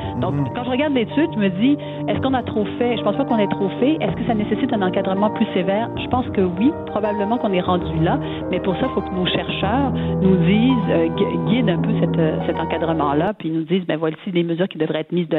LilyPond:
\new Staff \with { instrumentName = "Upright piano" } { \time 3/4 \key g \minor \tempo 4 = 96 << { g''16 g'16 <d'' bes''>16 d16 bes''16 g'16 <d'' bes''>16 d16 d''16 g'16 <d'' bes''>16 d16 | r4. r16 bes''8 r8. | r4. r16 bes''8 r8. | r4. r16 bes''8 r8. |
r4. r16 c'''8 r8. | \key e \dorian r4. r16 b''8 r8. | r4. r16 ais''8 r8. | } \\ { \tuplet 3/2 { g,8 d8 d'8~ } d'16 r8. \tuplet 3/2 { r4 d'8 } | <g,, g,>16 d16 d'16 g'16 bes'16 d''16 g''8 g''16 d''16 g'16 d16 | bes,,16 bes,16 d'16 g'16 bes'16 d''16 g''8 g''16 d''16 g'16 bes,16 | c,16 g,16 ees'16 g'16 bes'16 ees''16 g''8 g''16 ees''16 g'16 g,16 |
<ees,, ees,>16 ees16 ees'16 g'16 c''16 ees''16 g''8 g''16 ees''16 g'16 ees16 | <e,, e,>16 b,16 b16 g'16 b'16 g'16 g''8 g''16 b'16 g'16 b,16 | <e,, e,>16 e16 cis'16 fis'16 ais'16 cis''16 fis''8 fis''16 cis''16 fis'16 e16 | } >> }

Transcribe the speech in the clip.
Donc, mhm. quand je regarde l'étude, je me dis, est-ce qu'on a trop fait? Je pense pas qu'on ait trop fait. Est-ce que ça nécessite un encadrement plus sévère? Je pense que oui, probablement qu'on est rendu là, mais pour ça, il faut que nos chercheurs nous disent, euh, guident un peu cette, euh, cet encadrement-là, puis nous disent, ben voici les mesures qui devraient être mises de